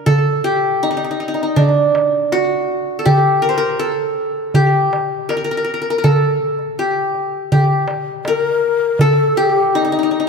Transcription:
Already playing: qanun A#4
0.06 qanun A4, darbuka dum
0.44 qanun G4
0.63 darbuka ka
0.83 qanun D#4
0.91 qanun D#4
0.97 qanun D#4
1.04 qanun D#4
1.11 qanun D#4
1.20 qanun D#4
1.28 qanun D#4
1.34 qanun D#4
1.43 qanun D#4
1.56 qanun D4, darbuka dum
1.76 darbuka ka
1.95 darbuka tek
2.32 qanun F#4, darbuka tek
2.99 qanun A4
3.05 qanun G4, darbuka dum
3.42 qanun A#4
3.49 qanun C5
3.58 qanun A#4
3.63 darbuka ka
3.79 qanun A4
4.54 qanun G4, darbuka dum
4.93 darbuka tek
5.29 qanun A#4, darbuka tek
5.37 qanun A#4
5.44 qanun A#4
5.51 qanun A#4
5.57 qanun A#4
5.64 qanun A#4
5.74 qanun A#4
5.82 qanun A#4
5.90 qanun A#4
5.98 qanun A#4
6.04 qanun A4, darbuka dum
6.59 darbuka ka
6.78 qanun G4, darbuka ka
7.15 darbuka ka
7.52 qanun G4, darbuka dum
7.69 darbuka ka
7.88 darbuka tek
8.07 darbuka ka
8.25 ney A4, qanun A#4, darbuka tek
8.37 ney A#4
8.44 darbuka ka
8.99 qanun A4, ney A#4, darbuka dum
9.03 ney A4
9.36 ney G4, qanun G4
9.56 darbuka ka
9.75 ney D#4, qanun D#4
9.85 qanun D#4
9.92 qanun D#4
9.99 qanun D#4
10.03 qanun D#4
10.11 qanun D#4
10.20 qanun D#4

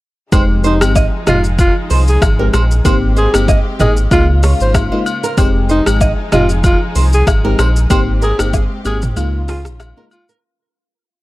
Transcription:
0.32 sub bass F1, string section F3 G#3 D#4, fm electric piano G#3 C4 D#4 G4, nylon-string guitar C5, kick, high agogo, shaker
0.64 alto saxophone D#4, nylon-string guitar C5, shaker
0.81 sub bass G#1, fm electric piano G#3 C4 D#4 G4, cross-stick, high agogo, shaker
0.95 nylon-string guitar D#5, kick, low woodblock, shaker
1.27 sub bass F1, fm electric piano G#3 C4 D#4 G4, alto saxophone F4, nylon-string guitar D#5, cross-stick, mid tom, high agogo, shaker
1.44 shaker
1.59 alto saxophone F4, kick, high agogo, shaker
1.90 sub bass C2, nylon-string guitar C5, open hi-hat, shaker
2.08 alto saxophone G#4, shaker
2.22 sub bass G#1, kick, cross-stick, high agogo, low woodblock, shaker
2.39 fm electric piano G#3 C4 D#4 G4, nylon-string guitar A#4
2.53 sub bass A#1, nylon-string guitar C5, cross-stick, high agogo, shaker
2.71 shaker
2.85 sub bass G#1, string section G#3 C4 G4, fm electric piano A#3 C4 D#4 G4, nylon-string guitar C5, kick, high agogo, shaker
3.17 alto saxophone G#4, nylon-string guitar C5, shaker
3.34 sub bass G1, fm electric piano A#3 C4 D#4 G4, cross-stick, high agogo, shaker
3.48 nylon-string guitar D#5, kick, low woodblock, shaker
3.79 sub bass G#1, fm electric piano A#3 C4 D#4 G4, alto saxophone G#4, nylon-string guitar D#5, mid tom, high agogo, shaker
3.97 shaker
4.11 sub bass C#2, string section C#3 A#3 F4, fm electric piano G#3 A#3 D#4 F4, alto saxophone F4, kick, high agogo, shaker
4.43 nylon-string guitar C#5, cross-stick, open hi-hat, shaker
4.60 sub bass G#1, alto saxophone C5, shaker
4.74 kick, cross-stick, high agogo, low woodblock, shaker
4.92 fm electric piano G#3 A#3 D#4 F4, nylon-string guitar C5
5.06 high agogo, shaker
5.24 nylon-string guitar A#4, shaker
5.37 sub bass F1, string section F3 G#3 D#4, fm electric piano G#3 C4 D#4 G4, nylon-string guitar C5, kick, high agogo, shaker
5.69 alto saxophone D#4, nylon-string guitar C5, shaker
5.86 sub bass G#1, fm electric piano G#3 C4 D#4 G4, cross-stick, high agogo, shaker
6.01 nylon-string guitar D#5, kick, low woodblock, shaker
6.32 sub bass F1, fm electric piano G#3 C4 D#4 G4, alto saxophone F4, nylon-string guitar D#5, cross-stick, mid tom, high agogo, shaker
6.49 shaker
6.64 alto saxophone F4, kick, high agogo, shaker
6.95 sub bass C2, nylon-string guitar C5, open hi-hat, shaker
7.13 alto saxophone G#4, shaker
7.27 sub bass G#1, kick, cross-stick, high agogo, low woodblock, shaker
7.44 fm electric piano G#3 C4 D#4 G4, nylon-string guitar A#4
7.59 sub bass A#1, nylon-string guitar C5, cross-stick, high agogo, shaker
7.76 shaker
7.90 sub bass G#1, string section G#3 C4 G4, fm electric piano A#3 C4 D#4 G4, nylon-string guitar C5, kick, high agogo, shaker
8.22 alto saxophone G#4, nylon-string guitar A#4, shaker
8.39 sub bass G1, fm electric piano A#3 C4 D#4 G4, cross-stick, high agogo, shaker
8.53 nylon-string guitar G#4, kick, low woodblock, shaker
8.85 sub bass G#1, fm electric piano A#3 C4 D#4 G4, nylon-string guitar G4, alto saxophone G#4, high agogo, shaker
9.02 mid tom, shaker
9.16 sub bass C#2, string section C#3 A#3 F4, fm electric piano G#3 A#3 D#4 F4, high agogo, shaker
9.48 alto saxophone F4, nylon-string guitar G#4, cross-stick, open hi-hat, shaker
9.65 sub bass A#1, cross-stick, shaker
9.80 cross-stick, high agogo, low woodblock, shaker
9.97 fm electric piano G#3 A#3 D#4 F4, nylon-string guitar A#4
10.11 alto saxophone F4, high agogo, shaker
10.29 nylon-string guitar A#4, shaker

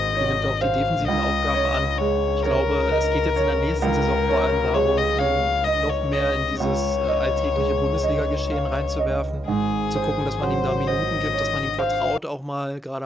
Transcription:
Already playing: double bass G#1, upright piano G#2 G#3 C5, violin D#5
0.15 upright piano C#5
0.61 upright piano C5, violin F5
1.07 double bass C#2, upright piano C#2, violin D#5
1.54 upright piano C#5
1.98 upright piano G#3, violin C#5
2.43 violin A#4, upright piano C#5
2.92 upright piano D#5
3.36 upright piano C#5
3.81 upright piano C#2, violin A#4
4.28 upright piano C#5
4.74 upright piano G#3, violin C#5
4.97 violin D#5
5.19 upright piano C#5, violin F5
5.64 violin D#5, upright piano D#5
5.90 violin C#5
6.13 upright piano C#5, violin D#5
6.60 upright piano C#2, double bass C#2, violin C#5
7.08 upright piano D#5
7.56 upright piano G#3
8.03 upright piano D#5
8.52 upright piano F5
8.99 upright piano D#5
9.47 double bass G#1, upright piano G#2, violin G#4
9.96 upright piano C5
10.42 upright piano F#3, violin C5
10.88 upright piano C5, violin D#5
11.33 upright piano C#5
11.78 upright piano C5, violin F5

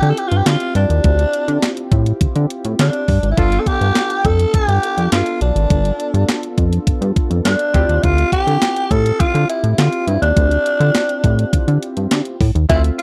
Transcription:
Already playing: analog polysynth C4 E4 F4 G4, tenor saxophone G4
0.02 analog synth bass D3, closed hi-hat
0.10 tenor saxophone A4
0.17 tenor saxophone G4, closed hi-hat
0.28 analog synth bass G2, tenor saxophone F4, closed hi-hat
0.37 tenor saxophone G4
0.46 analog synth bass D3, tenor saxophone F4, snare, clap, closed hi-hat
0.60 closed hi-hat
0.75 analog synth bass G2, tenor saxophone D4, closed hi-hat
0.90 analog synth bass D#2, closed hi-hat
1.04 analog synth bass D2, kick, closed hi-hat
1.19 closed hi-hat
1.33 closed hi-hat
1.48 analog synth bass D3, closed hi-hat
1.62 snare, clap, closed hi-hat
1.77 closed hi-hat
1.92 analog synth bass A2, kick, closed hi-hat
2.06 closed hi-hat
2.21 analog synth bass D3, kick, closed hi-hat
2.36 analog synth bass D3, closed hi-hat
2.50 closed hi-hat
2.65 analog synth bass A2, closed hi-hat
2.79 analog synth bass D3, tenor saxophone D4, snare, clap, closed hi-hat
2.93 closed hi-hat
3.08 analog synth bass G2, kick, open hi-hat
3.23 analog synth bass G#1, closed hi-hat
3.31 tenor saxophone E4
3.37 analog synth bass G1, analog polysynth B3 D4 F4 A4, tenor saxophone F4, kick, closed hi-hat
3.52 closed hi-hat
3.60 tenor saxophone A4
3.66 tenor saxophone G4, kick, closed hi-hat
3.81 analog synth bass G2, closed hi-hat
3.95 snare, clap, closed hi-hat
4.10 closed hi-hat
4.25 analog synth bass F2, tenor saxophone A4, kick, closed hi-hat
4.39 closed hi-hat
4.54 analog synth bass G2, tenor saxophone G4, kick, closed hi-hat
4.68 analog synth bass G2, closed hi-hat
4.83 closed hi-hat
4.97 analog synth bass F2, closed hi-hat
5.12 analog synth bass G2, tenor saxophone F4, snare, clap, closed hi-hat
5.26 closed hi-hat
5.41 analog synth bass B1, tenor saxophone D4, closed hi-hat
5.56 analog synth bass G#1, closed hi-hat
5.70 analog synth bass G1, kick, closed hi-hat
5.85 closed hi-hat
6.00 closed hi-hat
6.14 analog synth bass G2, closed hi-hat
6.29 snare, clap, closed hi-hat
6.43 closed hi-hat
6.58 analog synth bass F2, kick, closed hi-hat
6.73 closed hi-hat
6.87 analog synth bass G2, kick, closed hi-hat
7.01 analog synth bass G2, closed hi-hat
7.16 kick, closed hi-hat
7.30 analog synth bass F2, closed hi-hat
7.45 analog synth bass G2, tenor saxophone D4, snare, clap, closed hi-hat
7.59 closed hi-hat
7.73 analog synth bass D2, analog polysynth C4 E4 F4 G4, kick, closed hi-hat
7.89 analog synth bass D#2, closed hi-hat
8.03 analog synth bass D2, tenor saxophone F4, kick, closed hi-hat
8.18 closed hi-hat
8.32 tenor saxophone G4, kick, closed hi-hat
8.47 analog synth bass D3, closed hi-hat
8.62 snare, clap, closed hi-hat
8.76 closed hi-hat
8.91 analog synth bass A2, tenor saxophone A4, kick, closed hi-hat
9.06 closed hi-hat
9.20 analog synth bass D3, tenor saxophone F4, kick, closed hi-hat
9.34 analog synth bass D3, closed hi-hat
9.49 tenor saxophone E4, closed hi-hat
9.64 analog synth bass A2, closed hi-hat
9.72 tenor saxophone E4
9.78 analog synth bass D3, tenor saxophone F4, snare, clap, closed hi-hat
9.93 closed hi-hat
10.07 analog synth bass G2, tenor saxophone E4, closed hi-hat
10.22 analog synth bass D#2, tenor saxophone D4, closed hi-hat
10.37 analog synth bass D2, kick, closed hi-hat
10.51 closed hi-hat
10.66 closed hi-hat
10.80 analog synth bass D3, closed hi-hat
10.95 snare, clap, closed hi-hat
11.09 closed hi-hat
11.24 analog synth bass A2, kick, closed hi-hat
11.39 closed hi-hat
11.53 analog synth bass D3, kick, closed hi-hat
11.68 analog synth bass D3, closed hi-hat
11.83 closed hi-hat
11.97 analog synth bass G2, closed hi-hat
12.11 analog synth bass D3, snare, clap, closed hi-hat
12.25 closed hi-hat
12.41 analog synth bass A2, kick, open hi-hat
12.55 analog synth bass D#2, closed hi-hat
12.69 analog synth bass D2, analog polysynth A3 C4 F4 E5, tenor saxophone E4, kick, closed hi-hat
12.84 closed hi-hat
12.99 tenor saxophone F4, closed hi-hat

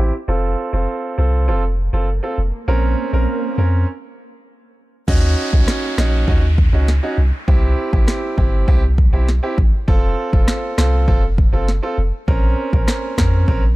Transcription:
Already playing: grand piano C4, downlifter
0.00 sub bass A1, grand piano E4 G4
0.28 sub bass F1, grand piano C4 F4 A4, swell
0.73 sub bass F1, grand piano C4 F4 A4
1.18 sub bass C2, grand piano C4 F4 A4
1.48 sub bass F1, grand piano C4 F4 A4
1.93 sub bass F#1, grand piano C4 F4 A4
2.23 grand piano C4 F4 A4
2.38 sub bass F1
2.68 sub bass A#1, grand piano C4 C#4 A#4
3.13 sub bass A#1, grand piano C4 C#4 A#4
3.58 sub bass F2, grand piano C4 C#4 A#4
5.08 sub bass D#2, grand piano C#4 D#4 F#4, kick, crash, downlifter
5.53 sub bass C2, grand piano C#4, kick
5.68 cross-stick, snare
5.98 sub bass A#1, grand piano C#4 D#4 F#4, cross-stick, snare
6.28 sub bass D#2, grand piano C#4 D#4 F#4, kick
6.58 kick
6.73 sub bass C#2, grand piano C#4 D#4 F#4
6.88 snare
7.03 grand piano C#4 D#4 F#4
7.18 sub bass C2
7.48 sub bass C2, grand piano C4 E4 G4, kick
7.93 sub bass A1, grand piano C4 E4 G4, kick
8.08 cross-stick, snare
8.37 sub bass G1, grand piano C4 E4 G4, kick
8.68 sub bass C2, grand piano C4 E4 G4, kick
8.98 kick
9.13 sub bass B1, grand piano C4 E4 G4
9.29 snare
9.43 grand piano C4 E4 G4
9.58 sub bass A1, kick
9.88 sub bass F1, grand piano C4 F4 A4, kick
10.33 sub bass F1, grand piano C4 F4 A4, kick
10.48 cross-stick, snare
10.78 sub bass C2, grand piano C4 F4 A4, cross-stick, snare
11.08 sub bass F1, grand piano C4 F4 A4, kick
11.38 kick
11.53 sub bass F#1, grand piano C4 F4 A4
11.68 snare
11.83 grand piano C4 F4 A4
11.98 sub bass F1
12.28 sub bass A#1, grand piano C4 C#4 A#4, kick
12.73 sub bass A#1, grand piano C4 C#4 A#4, kick
12.88 cross-stick, snare
13.18 sub bass F2, grand piano C4 C#4 A#4, kick, cross-stick, snare
13.48 sub bass A#1, grand piano C4 C#4 A#4, kick

